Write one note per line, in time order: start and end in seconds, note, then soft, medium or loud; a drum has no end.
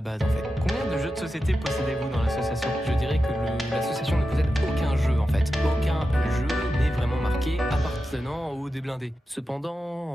0.20 0.48 A3 medium
0.20 0.29 A3 medium
0.20 0.48 G#4 medium
0.20 0.48 C#5 medium
0.20 kick loud
0.33 muted clean electric guitar stroke soft
0.45 0.53 B3 medium
0.57 kick loud
0.69 1.23 A3 medium
0.69 1.23 G#4 medium
0.69 1.24 C#5 medium
0.69 finger snap loud
0.69 muted clean electric guitar stroke soft
0.81 0.89 C#4 medium
0.93 1.01 C#4 medium
1.17 1.25 A3 medium
1.42 muted clean electric guitar stroke soft
1.42 kick medium
1.54 1.62 A3 medium
1.66 2.00 A3 medium
1.66 2.00 G#4 medium
1.66 2.00 C#5 loud
1.66 finger snap loud
1.78 1.86 B3 medium
1.90 muted clean electric guitar stroke soft
2.02 2.10 C#4 medium
2.14 2.22 A3 medium
2.14 kick loud
2.26 2.47 A3 medium
2.26 2.47 G4 medium
2.26 2.47 C#5 loud
2.26 muted clean electric guitar stroke soft
2.38 2.46 B3 medium
2.62 2.76 A3 medium
2.62 2.76 G4 medium
2.62 2.76 C#5 loud
2.62 finger snap loud
2.62 muted clean electric guitar stroke soft
2.75 2.83 C#4 medium
2.87 3.07 A3 medium
2.87 2.95 C#4 medium
2.87 3.07 G4 medium
2.87 3.07 C#5 loud
2.87 kick medium
3.11 3.19 A3 medium
3.11 kick medium
3.23 3.50 A3 medium
3.23 3.50 G4 medium
3.23 3.50 C#5 medium
3.35 muted clean electric guitar stroke soft
3.47 3.55 A3 medium
3.59 finger snap loud
3.59 muted clean electric guitar stroke soft
3.71 3.92 A3 medium
3.71 3.92 G4 medium
3.71 3.92 C#5 loud
3.84 3.91 C#4 medium
3.96 4.04 E4 medium
4.07 4.35 A3 medium
4.07 4.16 D4 medium
4.07 4.35 E4 medium
4.07 4.35 D5 loud
4.07 kick loud
4.20 muted clean electric guitar stroke soft
4.32 4.63 D2 medium
4.32 4.40 B3 medium
4.44 kick loud
4.56 5.10 A3 medium
4.56 5.11 E4 medium
4.56 5.11 D5 medium
4.56 finger snap loud
4.56 muted clean electric guitar stroke soft
4.68 4.79 D2 medium
4.68 4.76 C#4 medium
4.80 5.21 D2 medium
4.80 4.88 C#4 medium
5.05 5.12 A3 medium
5.29 5.70 D2 loud
5.29 muted clean electric guitar stroke soft
5.29 kick medium
5.41 5.49 A3 medium
5.53 5.87 A3 medium
5.53 5.87 E4 medium
5.53 5.87 D5 medium
5.53 finger snap loud
5.65 5.73 B3 medium
5.77 6.18 D2 medium
5.77 muted clean electric guitar stroke soft
5.89 5.97 C#4 medium
6.01 6.09 B3 loud
6.01 kick loud
6.13 6.34 B3 medium
6.13 6.34 F#4 medium
6.13 6.34 D5 loud
6.13 muted clean electric guitar stroke soft
6.26 6.56 B1 medium
6.26 6.33 A3 medium
6.50 6.63 B3 loud
6.50 6.63 F#4 medium
6.50 6.64 D5 loud
6.50 finger snap loud
6.50 muted clean electric guitar stroke soft
6.62 6.72 B1 medium
6.62 6.70 D4 medium
6.74 7.15 B1 medium
6.74 6.94 B3 medium
6.74 6.82 D4 medium
6.74 6.94 F#4 medium
6.74 6.94 D5 loud
6.74 kick medium
6.98 7.06 B3 medium
6.98 kick medium
7.10 7.37 B3 medium
7.10 7.37 F#4 medium
7.10 7.38 B4 medium
7.22 7.63 B1 loud
7.22 muted clean electric guitar stroke soft
7.34 7.42 C#4 medium
7.59 7.71 B3 medium
7.59 7.71 F#4 medium
7.59 7.71 D5 loud
7.71 7.93 A1 medium
7.71 7.93 A3 medium
7.71 7.85 C#4 medium
7.71 7.93 C#5 medium
7.71 kick loud
7.71 crash medium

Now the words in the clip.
base en fait. Combien de jeux de société possédez-vous dans l'association? Je dirais que l'association ne possède aucun jeu en fait. Aucun jeu n'est vraiment marqué appartenant au déblindé. Cependant,